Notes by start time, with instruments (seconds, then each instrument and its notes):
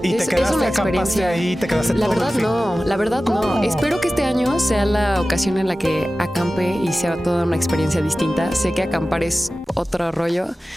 Already playing: trombone F3, bouzouki A4
0.02 nylon-string guitar C4
0.34 upright bass C2, nylon-string guitar F3, trombone A3, bouzouki C5
0.69 nylon-string guitar C4
1.03 nylon-string guitar F3
1.36 nylon-string guitar C4
1.70 upright bass A#1, trombone F3, nylon-string guitar A#3, bouzouki A#4
2.01 trombone G#3, nylon-string guitar F4, bouzouki C5
2.10 trombone G3, bouzouki A#4
2.20 trombone F3, bouzouki G#4
2.29 trombone G3, bouzouki A#4
2.39 trombone F3, nylon-string guitar A#3, bouzouki G#4
2.72 nylon-string guitar F4
3.07 upright bass F2, nylon-string guitar A#3
3.41 upright bass G#1, trombone C4, nylon-string guitar F4, bouzouki D#5
3.75 upright bass A#1, nylon-string guitar A#3, trombone A#3, bouzouki D5
3.83 trombone C4, bouzouki D#5
3.91 trombone A#3, bouzouki D5
4.10 upright bass C2, nylon-string guitar F4
4.44 upright bass C2, trombone G3, nylon-string guitar C4, bouzouki C5
4.81 nylon-string guitar G4
5.16 trombone G3, nylon-string guitar C4, bouzouki A#4
5.51 nylon-string guitar G4
5.83 upright bass G2, trombone G3, nylon-string guitar C4, bouzouki C5
6.19 nylon-string guitar G4
6.36 trombone G3, bouzouki A#4
6.53 nylon-string guitar C4
6.86 trombone F3, bouzouki G#4, nylon-string guitar G5
7.18 upright bass F2, nylon-string guitar F3
7.52 nylon-string guitar C4
7.69 trombone G3, bouzouki A#4
7.85 nylon-string guitar F3
8.17 trombone G#3, nylon-string guitar C4, bouzouki C5
8.51 upright bass C2, nylon-string guitar F3, trombone G#3, bouzouki C5
8.84 nylon-string guitar C4
9.17 nylon-string guitar F3
9.51 nylon-string guitar C4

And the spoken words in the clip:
Y te es, es quedaste, una acampaste experiencia. ahí, te quedaste La todo el verdad fin. no, la verdad ¿Cómo? no. Espero que este año sea la ocasión en la que acampe y sea toda una experiencia distinta. Sé que acampar es otro rollo,